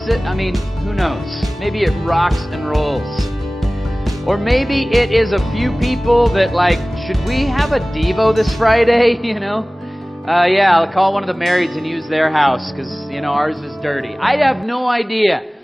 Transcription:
Already playing: D3 E4 A4
0.10 F#1 F#2 F#3 A3 D4 E4 F#4 A4, kick, floor tom
0.32 D3 D4 E4 A4, floor tom
0.54 F#1 A3 D4 E4 A4, kick, snare, floor tom
0.77 D4 E4 A4, floor tom
0.98 A1 F#3 A3 D4 E4 A4, kick, floor tom
1.19 E4 F#4 A4, floor tom
1.23 D4
1.42 B1 A3 D4 E4 A4, kick, snare, floor tom
1.64 A1 D3 D4 E4 A4, floor tom
1.86 G1 G2 G3 D4 G4 B4, kick, floor tom
2.08 D3 D4 G4 B4, floor tom
2.30 G1 G3 B3 D4 G4 B4, kick, snare, floor tom
2.51 D4 E4 G4 B4, floor tom
2.74 D2 G3 D4 G4 B4, kick, floor tom
2.95 D4 G4 B4, floor tom
3.18 G1 G3 D4 G4 B4, kick, snare, floor tom
3.39 D3 D4 G4 B4, floor tom
3.62 G1 G2 G3 D4 G4 B4, kick, floor tom
3.85 D3 D4 G4 B4, floor tom
4.06 G1 G3 B3 D4 G4 B4, kick, snare, floor tom
4.29 D4 E4 G4 B4, floor tom
4.50 D2 G3 D4 G4 B4, kick, floor tom
4.72 D4 G4 B4, floor tom
4.94 G1 G3 D4 G4 B4, kick, snare, floor tom
5.15 D3 D4 G4 B4, floor tom
5.38 F#1 F#2 F#3 A3 D4 E4 F#4 A4, kick, floor tom
5.60 D3 D4 E4 A4, floor tom
5.81 F#1 A3 D4 E4 A4, kick, snare, floor tom
6.04 D4 E4 A4, floor tom
6.26 A1 F#3 A3 D4 E4 A4, kick, floor tom
6.47 D4 E4 F#4 A4, floor tom
6.70 F#1 A3 D4 E4 A4, kick, snare, floor tom
6.91 D3 D4 E4 A4, floor tom
7.14 F#1 F#2 F#3 A3 D4 E4 A4, kick, floor tom
7.26 F#4
7.37 D3 D4 E4 A4, floor tom
7.58 F#1 A3 D4 E4 A4, kick, snare, floor tom
7.80 D4 E4 A4, floor tom
8.02 A1 F#3 A3 D4 E4 A4, kick, floor tom
8.24 D4 E4 A4, floor tom
8.36 F#4
8.46 F#1 A3 D4 E4 A4, kick, snare, floor tom
8.69 D3 D4 E4 A4, floor tom
8.91 G2 D3 B3 D4 G4
9.13 D3
9.36 B3
9.59 D4
9.81 B3
10.01 G4
10.23 D4
10.47 G4
10.68 G2
10.89 D3
11.13 B3
11.34 B3
11.46 D4
11.57 B3
11.79 G4
12.01 D4
12.24 G4
12.45 F#2
12.68 D3
12.90 A3
13.13 E4
13.34 A3
13.56 E4
13.79 E4
14.00 G4
14.21 F#2
14.45 D3

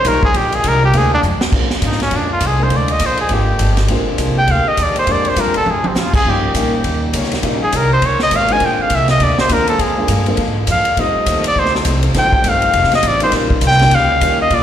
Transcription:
Already playing: C#3 G3 A#3 D#4
0.05 B1 D#3 G3 A#3 C#4 D#4 F4 G4 A#4, kick, hi-hat pedal, ride
0.23 G#4, kick
0.34 A#1 A#2 D3 F3 G#3 D4 F4 G4, kick, ride
0.52 G#4, ride
0.64 C2 A#2 F3 G#3 D4, kick, hi-hat pedal, ride
0.68 A#4
0.85 G4
0.93 D2 A#2 F3 G#3 A#3 C4 D4 F4, kick, ride
0.97 G#4
1.14 D4
1.23 F2 A#2 F3 G#3 D4, hi-hat pedal
1.41 muted upright bass stroke, snare
1.52 A#2 D3 F3 G#3 A#3 C4 D4 F4, kick, crash
1.70 muted upright bass stroke, snare
1.82 G#2 A#2 F3 G#3 D4, kick, hi-hat pedal, ride
1.86 D#4
1.92 snare
2.00 C#4, snare, ride
2.11 F2 A#2 F3 G#3, kick, ride
2.15 D4
2.33 F4
2.40 C2 A#2 F3 G#3 D4, kick, hi-hat pedal, ride
2.47 G#4
2.59 G#3 A#3 C4 D4 G#4
2.63 C5
2.70 D2 A#2 F3 G#3 D4, kick, ride
2.76 D5
2.88 D#5, ride
2.99 A#1 A#2 F3 G#3 D4, kick, hi-hat pedal, ride
3.06 C5
3.17 G#4, ride
3.29 G#1 A#2 F3 G#3 A#3 C4 D4 F4, kick, ride
3.33 G4
3.59 G1 A#2 F3 G#3 D4, kick, hi-hat pedal, ride
3.77 snare, ride
3.88 A#1 A#2 F3 G#3 A#3 C4 D4 F4 G4, kick, ride
4.18 C2 A#2 F3 G#3 D4, kick, hi-hat pedal, ride
4.38 G5
4.47 D2 A#2 F3 G#3 D4 F5, kick, ride
4.66 D#5, muted upright bass stroke
4.77 D#2 A#2 F3 G#3 D4, kick, hi-hat pedal, ride
4.82 D5
4.96 C5, ride
5.07 F2 A#2 F3 G#3 A#3 C4 D4 F4, kick, ride
5.12 D5
5.25 C5, ride
5.36 G2 A#2 F3 G#3 A#3 C4 D4 F4, kick, hi-hat pedal, ride
5.40 A#4
5.46 F2
5.54 D2 A4, ride
5.66 G#2 A#2 F3 G#3 D4, high tom
5.70 G#4
5.75 F2
5.84 D2 C4, high tom
5.95 F2 A#2 F3 G#3 D4, snare, hi-hat pedal
6.00 F4
6.14 G#4, kick, crash
6.25 G2 C#3 D#3 G3 A#3 C#4 D#4 F4 G4, kick
6.30 G4
6.54 A#2 D#3 G3 A#3 C#4 D#4 F4 G4, kick, hi-hat pedal, ride
6.84 D#2 D#3 A#3 C#4 G4, kick, ride
7.13 C#2 D#3 A#3 C#4 G4, kick, hi-hat pedal, ride
7.24 snare
7.32 snare, ride
7.43 A#1 D#3 G3 A#3 C#4 D#4 F4 G4, kick, ride
7.63 G#4
7.72 C2 D#3 A#3 C#4 G4 A#4, kick, hi-hat pedal, ride
7.93 C5
8.02 C#2 D#3 A#3 C#4 G4 C#5, kick, ride
8.19 D#5, snare
8.31 G#1 D#3 A#3 C#4 G4, kick, hi-hat pedal, ride
8.36 F5
8.48 G#3 A#3 C4 D4 F4, ride
8.52 G#5
8.60 A#1 A#2 D3 F3 G#3 F4, kick, ride
8.64 D4 G5
8.78 F5, muted upright bass stroke
8.90 C2 A#2 F3 G#3 D4, kick, hi-hat pedal, ride
8.95 E5
9.08 D#5, snare, ride
9.20 D2 A#2 F3 G#3 D4 D5, kick, ride
9.38 C5, muted upright bass stroke, snare
9.49 D#2 A#2 F3 G#3 A#3 C4 D4 F4 A#4, kick, hi-hat pedal, ride
9.67 A4, ride
9.79 F2 A#2 F3 G#3 D4 G#4, kick, ride
9.97 G#3 A#3 C4 D4 F4
10.08 G2 A#2 F3 G#3 D4, kick, hi-hat pedal, ride
10.26 G#3 A#3 C4 D4 F4, ride
10.37 G#2 A#2 F3 G#3, kick, ride
10.41 D4
10.67 F2 A#2 F3 G#3 D4, kick, hi-hat pedal, ride
10.71 F5
10.85 muted upright bass stroke, ride
10.97 F2 C3 D#3 F3 G3 A3 C4 D#4 F4 D#5, kick, ride
11.15 muted upright bass stroke
11.26 D#2 F2 D#3 A3 C4, kick, hi-hat pedal, ride
11.44 D5, ride
11.56 D2 F2 D#3 A3 C4 C5, kick
11.66 snare
11.75 A4, snare
11.85 C2 F2 D#3 A3 C4, kick, hi-hat pedal, ride
12.03 ride
12.14 A1 F2 D#3 G3 A3 C4 D#4 F4 G5, kick, snare, ride
12.33 kick
12.44 G1 F2 D#3 A3 C4, kick, hi-hat pedal, ride
12.49 F5
12.62 ride
12.73 F1 F2 D#3 A3 C4, kick, ride
12.84 snare
12.91 muted upright bass stroke, snare, ride
12.95 D#5
13.03 A1 F2 D#3 A3 C4, kick, hi-hat pedal, ride
13.08 D5
13.20 G3 A#3 C#4 D#4 F4 C5, ride
13.32 A#1 C#3 D#3 G3 A#3 C#4 G4, kick, snare, ride
13.50 kick
13.61 C2 D#3 A#3 C#4 G4, kick, hi-hat pedal, ride
13.67 G5
13.71 snare
13.79 G3 A#3 C#4 D#4 F4, snare, ride
13.91 C#2 D#3 A#3 C#4 G4 F5, kick, ride
14.21 D#2 D#3 G3 A#3 C#4 D#4 F4 G4, kick, hi-hat pedal, ride
14.42 D#5
14.50 A#2 D3 G#3 D4 F4, kick, ride
14.54 D5

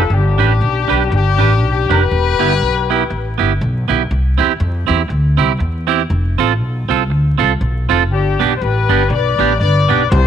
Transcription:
Already playing: A4
0.10 G1 D4 G4
0.38 A1 D4 G4 B4
0.61 B1
0.88 B1 D4 G4 B4
1.11 G1 D4 G4, muted clean electric guitar stroke
1.38 A1 D4 G4 B4
1.62 B1
1.89 F1 D4 G4 B4
2.11 E1
2.39 G1 B3 E4 G4
2.61 B1
2.90 B3 E4 G4
3.10 A1, muted clean electric guitar stroke
3.38 G1 B3 E4 G4
3.61 B1
3.88 B1 B3 E4 G4
4.11 C2
4.38 E2 C4 E4 G4
4.60 F2
4.87 E2 C4 E4 G4
5.08 D2, muted clean electric guitar stroke
5.37 C2 C4 E4 G4
5.59 E2, muted clean electric guitar stroke
5.87 C4 E4 G4
6.10 F1
6.38 A1 C4 F4 A4
6.60 B1
6.88 C2 C4 F4 A4
7.10 D2, muted clean electric guitar stroke
7.38 C2 C4 F4 A4
7.61 B1
7.89 F1 C4 F4 A4
8.10 G1 D4 G4
8.40 B1 B3 D4 G4
8.56 C5
8.60 A1 G4 B4
8.89 G1 B3 D4 G4
9.09 B1 B4 D5, muted clean electric guitar stroke
9.39 A1 B3 D4 G4
9.59 G1 B4 D5
9.89 B1 B3 D4 G4
10.10 C2 G4 C5

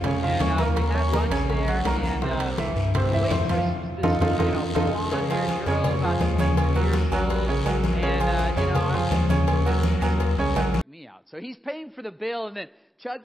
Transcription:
Already playing: F2
0.04 C#3 C#4 C#5, high bongo, high conga, low conga, high timbale, long guiro
0.23 F3 F4 F5, high conga
0.40 D#2 C#4 C#5 C#6, high bongo, low bongo, high conga, high timbale, low timbale, short guiro
0.58 A#3 A#4 A#5, high conga, high timbale, short guiro
0.76 high bongo, high conga, high timbale, long guiro
0.94 C#4 C#5 C#6, high conga
1.12 A#3 A#4 A#5, high bongo, high conga, high timbale, low timbale, short guiro
1.31 A#1 C#3 C#4 C#5, high bongo, high conga, high timbale, short guiro
1.50 high bongo, high conga, long guiro
1.67 F#3 F#4 F#5, high bongo, high conga, high timbale
1.85 C2 A#3 A#4 A#5, high bongo, low bongo, high conga, high timbale, low timbale, short guiro
2.03 high bongo, high conga, short guiro
2.22 C3 C4 C5, high bongo, high conga, long guiro
2.40 high conga, high timbale
2.58 E3 E4 E5, high bongo, high conga, high timbale, low timbale, short guiro
2.76 G2, high conga, short guiro
2.94 C3 C4 C5, high bongo, high conga, low conga, high timbale, long guiro
3.13 E3 E4 E5, high conga, low conga
3.31 F2 C4 C5 C6, high bongo, low bongo, high conga, high timbale, low timbale, short guiro
3.49 F3 F4 F5, high conga, high timbale, short guiro
4.03 F2 D#4 F4 A4, high bongo, high conga, high timbale, long guiro
4.21 F2 D#4 F4 A4, high bongo, high conga, high timbale, long guiro
4.39 F2 D#4 F4 A4, high bongo, high conga, high timbale, long guiro
4.75 F2 D#4 F4 A4, high bongo, high conga, high timbale, long guiro
5.12 C#3 C#4 C#5, cowbell, high conga, long guiro
5.30 F3 F4 G#4, cowbell, high conga, low agogo
5.48 cowbell, high conga, low timbale, low agogo, short guiro
5.66 F2 C#3 C#4 C#5, cowbell, high conga, short guiro
5.84 cowbell, high conga, low conga, low agogo, long guiro
6.03 F3 F4 G#4, high conga
6.20 D#2, cowbell, high conga, low timbale, low agogo, short guiro
6.38 C#3 C#4 C#5, high conga, low agogo, short guiro
6.57 cowbell, high conga, low agogo, long guiro
6.75 F#3 F#4 A#4, high conga, low agogo
6.93 cowbell, high conga, low timbale, short guiro
7.11 A#1 F#3 F#4 A#4, high conga, low agogo, short guiro
7.29 cowbell, high conga, low agogo, long guiro
7.47 C#3 C#4 C#5, high conga
7.65 A#1 F#3 F#4 A#4, cowbell, high conga, low timbale, low agogo, short guiro
7.84 cowbell, high conga, short guiro
8.02 C#3 C#4 C#5, cowbell, high conga, long guiro
8.20 F3 F4 G#4, cowbell, high conga, low agogo
8.39 cowbell, high conga, low timbale, low agogo, short guiro
8.57 F2 C#3 C#4 C#5, cowbell, high conga, short guiro
8.75 cowbell, high conga, low conga, low agogo, long guiro
8.93 F3 F4 G#4, high conga
9.11 D#2, cowbell, high conga, low timbale, low agogo, short guiro
9.29 C#3 C#4 C#5, high conga, low agogo, short guiro
9.47 cowbell, high conga, low agogo, long guiro
9.65 F#3 F#4 A#4, high conga, low agogo
9.83 cowbell, high conga, low timbale, short guiro
10.01 D#2 F#3 F#4 A#4, high conga, low agogo, short guiro
10.20 cowbell, high conga, low agogo, long guiro
10.38 C2 C#3 C#4 C#5, high conga
10.56 A#1 F#3 F#4 A#4, cowbell, high conga, low timbale, low agogo, short guiro
10.74 cowbell, high conga, short guiro

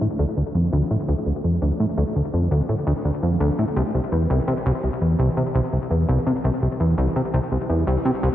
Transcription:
0.01 A2
0.19 D2
0.37 D2
0.55 F2
0.73 D2
0.91 A2
1.09 D2
1.26 D2
1.44 F2
1.62 D2
1.80 A2
1.97 D2
2.16 D2
2.33 F2
2.51 D2
2.69 A2
2.87 D2
3.05 D2
3.23 F2
3.41 D2
3.59 A2
3.76 C2
3.94 C2
4.12 E2
4.30 C2
4.48 C3
4.66 C2
4.84 C2
5.01 E2
5.19 C2
5.37 C3
5.55 C2
5.73 C2
5.91 E2
6.09 C2
6.27 C3
6.44 C2
6.62 C2
6.80 E2
6.98 C2
7.16 C3
7.34 C2
7.52 C2
7.70 E2
7.87 C2
8.05 C3
8.23 C2

